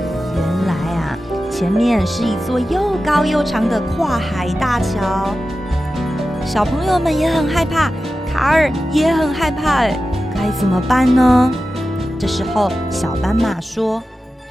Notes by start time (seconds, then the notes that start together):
Already playing: C3 D#3 F3 A3 A#3 D4 D#4 A#4 C5 D#5 D6
0.12 B1 B2 F3 A3 D#4 A4 F5 D#6
0.36 F#2 C#4 C#5
0.59 F3 A3 D#4
0.82 B1
1.05 A#1 A#2 G3 D4 F4 A#4 G5 D6
1.29 G3 C4 D4 G4
1.52 G3 D4 F4
1.76 D5
1.98 F2 F3 C5
2.21 F2 G3 C4 D4 F4 A#4
2.68 A#1 G#4
2.91 G#1 G#2 F#3 C4 D4 C5 F#5 D6
3.15 F#3 C4 D4 D#5
3.40 D5
3.62 F#3 C4 D4 C5
3.85 D#2 D#3
4.08 D#2 D5
4.32 F#3 C4 D4
4.55 G#1 F#5
4.78 G1 G2 F#3 A3 B3 D4 E5 G5 B5, kick, snare
5.01 D5, snare
5.25 F#3 B3 D4, cross-stick, snare
5.48 kick, snare
5.71 D2 D3 F#5, kick, snare
5.94 D2 F#3 A3 B3 D4 A4, cross-stick, snare
6.17 D5, snare
6.40 G1 F#5, kick, snare
6.63 C2 C3 E3 A#3 D4 A#4 E5 A#5, kick, cross-stick, snare
6.87 D5, snare
7.11 C5, snare
7.33 E3 A#3 D4 A#4, kick, cross-stick, snare
7.57 G2, kick, snare
7.79 G2, snare
8.03 E3 A#3 D4, cross-stick, snare
8.26 C2, kick, snare
8.49 D2 D3 F#3 A3 C#4 C#5 F#5, kick, snare
8.72 E3 F#3 C#4, snare
8.97 F#3 A3 C#4, cross-stick, snare
9.20 kick, snare
9.43 A1 A2 F#5, kick, snare
9.66 A1 F#3 A3 C#4 G5, cross-stick, snare
9.89 E3 F#3 C#4 A5, snare
10.12 G2 F#5, kick, snare
10.35 C2 C3 G3 A#3 E4 C5 G5 A#5 E6, kick, cross-stick, snare
10.58 E3 A#3 D4, snare
10.82 snare
11.05 G3 A#3 E4, kick, cross-stick, snare
11.28 G2, kick, snare
11.52 G2 E3 A#3 D4, snare
11.75 G3 A#3 E4, cross-stick, snare
11.98 C2, kick, snare
12.22 F2 F3 G3 A3 C4 E4 A4 E5 E6, kick, snare
12.45 F2 F5, snare
12.69 C4 E4 A4 E5, cross-stick, snare
12.92 G3 A3 E4 C5, kick, snare
13.15 C2 C3, kick, snare
13.38 C4 E4 A4, cross-stick, snare